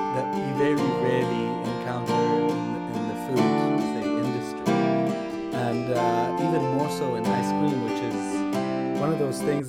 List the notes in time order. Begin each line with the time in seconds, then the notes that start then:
Already playing: G3 D4 G4 A4
0.33 G3 D4 G4
0.37 A4
0.55 G3 D4 G4 A4
0.77 A#2 D3 F3 A#3 D4 A#4
1.21 F3 A#3 D4 A#4
1.64 F3 A#3 D4
1.68 A#4
2.06 A#2 D3 F3 A#3 D4 A#4
2.49 F3 A#3 D4 A#4
2.93 F3 A#3 D4 A#4
3.36 D3 E3 A3 D4 F#4 D5
3.78 A3 D4 F#4 D5
4.02 A3 D4 F#4 D5
4.23 A3 D4 F#4 D5
4.66 C3 E3 G3 A#3 E4 G4
5.07 G3 A#3 E4 G4
5.30 G3 A#3 E4 G4
5.52 G3 A#3 E4 G4
5.72 G3 A#3 E4 G4
5.95 F3 C4 F4 A4
6.37 F3 C4 F4 A4
6.60 C4 F4 A4
6.79 F3 C4 F4
6.84 A4
7.24 G2 D3 G3 B3 D4 G4
7.68 G3 B3 D4 G4
7.88 G3 B3 D4 G4
8.11 G3 B3 D4 G4
8.31 G3 B3 D4 G4
8.53 C3 G3 C4 E4 G4
8.95 G3 C4 E4 G4
9.40 G3 C4 E4 G4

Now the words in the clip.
that you very rarely encounter in the, in the food, say, industry, and uh, even more so in ice cream, which is one of those things